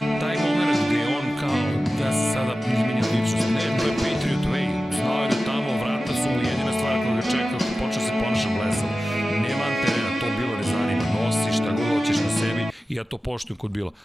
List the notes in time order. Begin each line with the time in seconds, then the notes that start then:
Already playing: D2 D3 F#3 A3 D4 F#4
0.00 A3 D4
0.16 A3
0.34 D3 A3 D4 F#4, snare, ride
0.38 D4
0.54 F#3
0.72 D3 A3 D4 F#4, snare, ride
0.92 A3
1.09 D3 F#3 A3 D4 F#4, ride
1.31 A3
1.47 G1 A3 D4 F#4, ride
1.52 B3
1.68 F#3
1.85 A1 A2 D3 A3 D4 F#4, kick, ride
1.91 A3
2.06 D4
2.23 A3 D4 F#4, ride
2.44 D4
2.61 D3 A3 D4 F#4, ride
2.66 A3
2.82 A3
2.99 A1 A2 F#3 A3 C#4 E4, snare
3.03 A3
3.18 C#4
3.37 F#3 A3 C#4 E4, snare
3.56 C#4, snare
3.75 C#2 A3 C#4 E4, snare
3.95 F#3, snare
4.13 D2 D3 A3 D4 F#4, kick, crash
4.19 F#3
4.34 A3
4.52 F#3 A3 D4 F#4, ride
4.72 A3
4.91 D3 A3 D4 F#4, ride
4.95 A3
5.11 F#3
5.30 D3 A3 D4 F#4, snare, ride
5.50 A3
5.68 D3 F#3 A3 D4 F#4, ride
5.88 A3
6.01 C#4
6.06 E1 A3 D4 F#4, ride
6.10 B3
6.27 F#3
6.44 F#1 F#2 C#3 F#3 A3 C#4 F#4, kick, ride
6.48 A3
6.65 A3
6.82 F#3 A3 C#4 F#4, ride
7.02 A3
7.20 F#3 A3 C#4 F#4, snare, ride
7.24 B3
7.39 F#3
7.59 F#2 C#3 F#3 A3 C#4 F#4, snare, ride
7.77 A3
7.96 F#3 A3 C#4 F#4, ride
8.16 A3
8.34 F#1 F#3 A3 C#4 F#4, ride
8.54 F#3
8.71 G#1 G#2 G#3 B3 E4 G#4, kick, ride
8.76 G#3
8.91 B3
9.10 G#3 B3 E4 G#4, ride
9.30 B3
9.47 G#3 B3 E4 G#4, ride
9.52 C#4
9.68 G#3
9.86 G#2 G#3 B3 E4 G#4, snare, ride
10.05 B3
10.24 G#3 B3 E4 G#4, ride
10.45 B3
10.62 G#1 B3 E4 G#4, ride
10.82 G#3
11.00 A1 A2 D3 A3 D4 F#4, kick, ride
11.20 D4
11.38 A3 D4 F#4, ride
11.58 D4
11.77 D3 A3 D4 F#4, ride
11.96 A3
12.15 A1 A2 E3 A3 C#4 E4, snare
12.35 C#4, snare
12.53 E3 A3 C#4 E4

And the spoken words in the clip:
taj moment gde je on kao, ja sam sada izmenjena ličnost. Ne, to Ne. je Patriot Way. Znao je da tamo vrata su mu jedina stvar koja ga čeka ako počne se ponaša blesavo. Ne van terena, to bilo ne zanima. Nosi šta god hoćeš na sebi i ja to poštujem kod bilo.